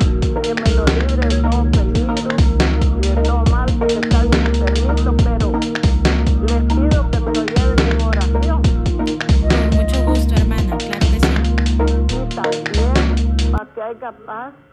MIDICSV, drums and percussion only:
0, 0, Header, 1, 2, 480
1, 0, Start_track
1, 0, Tempo, 431655
1, 10, Time_signature, 4, 2, 24, 8
1, 15099, End_track
2, 0, Start_track
2, 0, Title_t, "Drums"
2, 7, Note_on_c, 9, 42, 84
2, 9, Note_on_c, 9, 36, 123
2, 118, Note_off_c, 9, 42, 0
2, 120, Note_off_c, 9, 36, 0
2, 249, Note_on_c, 9, 36, 63
2, 249, Note_on_c, 9, 42, 59
2, 360, Note_off_c, 9, 36, 0
2, 360, Note_off_c, 9, 42, 0
2, 488, Note_on_c, 9, 42, 84
2, 599, Note_off_c, 9, 42, 0
2, 638, Note_on_c, 9, 26, 63
2, 729, Note_on_c, 9, 36, 110
2, 729, Note_on_c, 9, 46, 98
2, 749, Note_off_c, 9, 26, 0
2, 840, Note_off_c, 9, 36, 0
2, 841, Note_off_c, 9, 46, 0
2, 970, Note_on_c, 9, 38, 122
2, 970, Note_on_c, 9, 42, 82
2, 1081, Note_off_c, 9, 38, 0
2, 1081, Note_off_c, 9, 42, 0
2, 1118, Note_on_c, 9, 26, 51
2, 1210, Note_on_c, 9, 42, 55
2, 1230, Note_off_c, 9, 26, 0
2, 1321, Note_off_c, 9, 42, 0
2, 1359, Note_on_c, 9, 26, 51
2, 1450, Note_on_c, 9, 42, 86
2, 1470, Note_off_c, 9, 26, 0
2, 1561, Note_off_c, 9, 42, 0
2, 1689, Note_on_c, 9, 42, 54
2, 1800, Note_off_c, 9, 42, 0
2, 1929, Note_on_c, 9, 42, 82
2, 1930, Note_on_c, 9, 36, 127
2, 2040, Note_off_c, 9, 42, 0
2, 2041, Note_off_c, 9, 36, 0
2, 2170, Note_on_c, 9, 36, 64
2, 2170, Note_on_c, 9, 42, 58
2, 2281, Note_off_c, 9, 36, 0
2, 2281, Note_off_c, 9, 42, 0
2, 2410, Note_on_c, 9, 42, 86
2, 2521, Note_off_c, 9, 42, 0
2, 2559, Note_on_c, 9, 26, 59
2, 2650, Note_on_c, 9, 36, 114
2, 2650, Note_on_c, 9, 46, 94
2, 2670, Note_off_c, 9, 26, 0
2, 2761, Note_off_c, 9, 36, 0
2, 2761, Note_off_c, 9, 46, 0
2, 2890, Note_on_c, 9, 38, 127
2, 2890, Note_on_c, 9, 42, 82
2, 3001, Note_off_c, 9, 38, 0
2, 3001, Note_off_c, 9, 42, 0
2, 3130, Note_on_c, 9, 36, 68
2, 3131, Note_on_c, 9, 42, 56
2, 3241, Note_off_c, 9, 36, 0
2, 3242, Note_off_c, 9, 42, 0
2, 3370, Note_on_c, 9, 42, 90
2, 3481, Note_off_c, 9, 42, 0
2, 3610, Note_on_c, 9, 42, 55
2, 3721, Note_off_c, 9, 42, 0
2, 3850, Note_on_c, 9, 36, 126
2, 3850, Note_on_c, 9, 42, 78
2, 3961, Note_off_c, 9, 36, 0
2, 3961, Note_off_c, 9, 42, 0
2, 4090, Note_on_c, 9, 36, 67
2, 4090, Note_on_c, 9, 42, 55
2, 4201, Note_off_c, 9, 36, 0
2, 4201, Note_off_c, 9, 42, 0
2, 4328, Note_on_c, 9, 42, 82
2, 4439, Note_off_c, 9, 42, 0
2, 4478, Note_on_c, 9, 26, 63
2, 4569, Note_on_c, 9, 46, 91
2, 4570, Note_on_c, 9, 36, 111
2, 4589, Note_off_c, 9, 26, 0
2, 4680, Note_off_c, 9, 46, 0
2, 4681, Note_off_c, 9, 36, 0
2, 4809, Note_on_c, 9, 38, 124
2, 4809, Note_on_c, 9, 42, 82
2, 4920, Note_off_c, 9, 38, 0
2, 4920, Note_off_c, 9, 42, 0
2, 4957, Note_on_c, 9, 26, 54
2, 5048, Note_on_c, 9, 42, 54
2, 5069, Note_off_c, 9, 26, 0
2, 5160, Note_off_c, 9, 42, 0
2, 5197, Note_on_c, 9, 26, 53
2, 5288, Note_on_c, 9, 42, 88
2, 5308, Note_off_c, 9, 26, 0
2, 5399, Note_off_c, 9, 42, 0
2, 5530, Note_on_c, 9, 42, 52
2, 5641, Note_off_c, 9, 42, 0
2, 5769, Note_on_c, 9, 42, 76
2, 5770, Note_on_c, 9, 36, 126
2, 5881, Note_off_c, 9, 36, 0
2, 5881, Note_off_c, 9, 42, 0
2, 6009, Note_on_c, 9, 42, 55
2, 6010, Note_on_c, 9, 36, 64
2, 6121, Note_off_c, 9, 36, 0
2, 6121, Note_off_c, 9, 42, 0
2, 6248, Note_on_c, 9, 42, 82
2, 6360, Note_off_c, 9, 42, 0
2, 6397, Note_on_c, 9, 26, 64
2, 6487, Note_on_c, 9, 46, 93
2, 6490, Note_on_c, 9, 36, 110
2, 6508, Note_off_c, 9, 26, 0
2, 6598, Note_off_c, 9, 46, 0
2, 6601, Note_off_c, 9, 36, 0
2, 6728, Note_on_c, 9, 38, 125
2, 6728, Note_on_c, 9, 42, 83
2, 6839, Note_off_c, 9, 38, 0
2, 6839, Note_off_c, 9, 42, 0
2, 6968, Note_on_c, 9, 42, 52
2, 6969, Note_on_c, 9, 36, 65
2, 7079, Note_off_c, 9, 42, 0
2, 7081, Note_off_c, 9, 36, 0
2, 7208, Note_on_c, 9, 42, 82
2, 7319, Note_off_c, 9, 42, 0
2, 7448, Note_on_c, 9, 42, 51
2, 7559, Note_off_c, 9, 42, 0
2, 7688, Note_on_c, 9, 42, 74
2, 7690, Note_on_c, 9, 36, 126
2, 7799, Note_off_c, 9, 42, 0
2, 7801, Note_off_c, 9, 36, 0
2, 7928, Note_on_c, 9, 42, 52
2, 7930, Note_on_c, 9, 36, 64
2, 8039, Note_off_c, 9, 42, 0
2, 8041, Note_off_c, 9, 36, 0
2, 8169, Note_on_c, 9, 42, 77
2, 8280, Note_off_c, 9, 42, 0
2, 8316, Note_on_c, 9, 26, 68
2, 8409, Note_on_c, 9, 46, 90
2, 8410, Note_on_c, 9, 36, 113
2, 8427, Note_off_c, 9, 26, 0
2, 8521, Note_off_c, 9, 36, 0
2, 8521, Note_off_c, 9, 46, 0
2, 8649, Note_on_c, 9, 38, 125
2, 8649, Note_on_c, 9, 42, 80
2, 8761, Note_off_c, 9, 38, 0
2, 8761, Note_off_c, 9, 42, 0
2, 8798, Note_on_c, 9, 26, 59
2, 8890, Note_on_c, 9, 42, 51
2, 8909, Note_off_c, 9, 26, 0
2, 9001, Note_off_c, 9, 42, 0
2, 9038, Note_on_c, 9, 26, 56
2, 9129, Note_on_c, 9, 42, 81
2, 9149, Note_off_c, 9, 26, 0
2, 9240, Note_off_c, 9, 42, 0
2, 9369, Note_on_c, 9, 42, 49
2, 9480, Note_off_c, 9, 42, 0
2, 9610, Note_on_c, 9, 36, 117
2, 9610, Note_on_c, 9, 42, 75
2, 9721, Note_off_c, 9, 36, 0
2, 9722, Note_off_c, 9, 42, 0
2, 9850, Note_on_c, 9, 36, 61
2, 9850, Note_on_c, 9, 42, 52
2, 9961, Note_off_c, 9, 36, 0
2, 9961, Note_off_c, 9, 42, 0
2, 10089, Note_on_c, 9, 42, 77
2, 10200, Note_off_c, 9, 42, 0
2, 10236, Note_on_c, 9, 26, 67
2, 10328, Note_on_c, 9, 46, 94
2, 10329, Note_on_c, 9, 36, 106
2, 10347, Note_off_c, 9, 26, 0
2, 10439, Note_off_c, 9, 46, 0
2, 10440, Note_off_c, 9, 36, 0
2, 10567, Note_on_c, 9, 38, 117
2, 10567, Note_on_c, 9, 42, 77
2, 10679, Note_off_c, 9, 38, 0
2, 10679, Note_off_c, 9, 42, 0
2, 10808, Note_on_c, 9, 42, 53
2, 10809, Note_on_c, 9, 36, 64
2, 10919, Note_off_c, 9, 42, 0
2, 10920, Note_off_c, 9, 36, 0
2, 11048, Note_on_c, 9, 42, 76
2, 11159, Note_off_c, 9, 42, 0
2, 11287, Note_on_c, 9, 42, 51
2, 11398, Note_off_c, 9, 42, 0
2, 11527, Note_on_c, 9, 42, 75
2, 11528, Note_on_c, 9, 36, 116
2, 11638, Note_off_c, 9, 42, 0
2, 11640, Note_off_c, 9, 36, 0
2, 11767, Note_on_c, 9, 42, 52
2, 11768, Note_on_c, 9, 36, 62
2, 11878, Note_off_c, 9, 42, 0
2, 11880, Note_off_c, 9, 36, 0
2, 12007, Note_on_c, 9, 42, 79
2, 12118, Note_off_c, 9, 42, 0
2, 12155, Note_on_c, 9, 26, 65
2, 12246, Note_on_c, 9, 46, 99
2, 12248, Note_on_c, 9, 36, 101
2, 12266, Note_off_c, 9, 26, 0
2, 12357, Note_off_c, 9, 46, 0
2, 12359, Note_off_c, 9, 36, 0
2, 12486, Note_on_c, 9, 38, 118
2, 12486, Note_on_c, 9, 42, 80
2, 12597, Note_off_c, 9, 38, 0
2, 12597, Note_off_c, 9, 42, 0
2, 12635, Note_on_c, 9, 26, 57
2, 12727, Note_on_c, 9, 42, 53
2, 12746, Note_off_c, 9, 26, 0
2, 12838, Note_off_c, 9, 42, 0
2, 12875, Note_on_c, 9, 26, 54
2, 12966, Note_on_c, 9, 42, 81
2, 12986, Note_off_c, 9, 26, 0
2, 13078, Note_off_c, 9, 42, 0
2, 13206, Note_on_c, 9, 42, 52
2, 13317, Note_off_c, 9, 42, 0
2, 13445, Note_on_c, 9, 42, 81
2, 13556, Note_off_c, 9, 42, 0
2, 13688, Note_on_c, 9, 42, 54
2, 13799, Note_off_c, 9, 42, 0
2, 13835, Note_on_c, 9, 26, 62
2, 13926, Note_on_c, 9, 42, 82
2, 13946, Note_off_c, 9, 26, 0
2, 14038, Note_off_c, 9, 42, 0
2, 14076, Note_on_c, 9, 26, 61
2, 14166, Note_on_c, 9, 46, 99
2, 14187, Note_off_c, 9, 26, 0
2, 14277, Note_off_c, 9, 46, 0
2, 14408, Note_on_c, 9, 38, 112
2, 14408, Note_on_c, 9, 42, 82
2, 14519, Note_off_c, 9, 38, 0
2, 14519, Note_off_c, 9, 42, 0
2, 14648, Note_on_c, 9, 42, 56
2, 14759, Note_off_c, 9, 42, 0
2, 14888, Note_on_c, 9, 42, 85
2, 14999, Note_off_c, 9, 42, 0
2, 15099, End_track
0, 0, End_of_file